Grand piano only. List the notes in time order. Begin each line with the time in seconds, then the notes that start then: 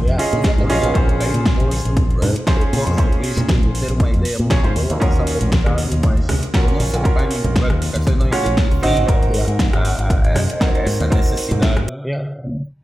Already playing: C#4 F4 G#4 C5
0.18 C#4 F4 G#4 D#5
0.69 C#4 F4 G#4 D#5
0.94 C#4 F4 G#4 C5
2.47 C#4 F4 G#4 C5
2.97 C#4 F4 G#4 C5
4.50 C#4 F4 G#4 C#5
4.63 C#4 F4 G#4 C5
5.00 C#4 F4 F#4 A#4
6.54 C#4 F4 F#4 A#4
7.04 C#4 F4 F#4 A#4
8.32 C#4 F4 F#4 C#5
8.82 C4 D#4 F#4 D#5
9.07 C4 D#4 F#4 A#4
10.60 C4 D#4 F#4 A#4
11.10 C4 D#4 F#4 A#4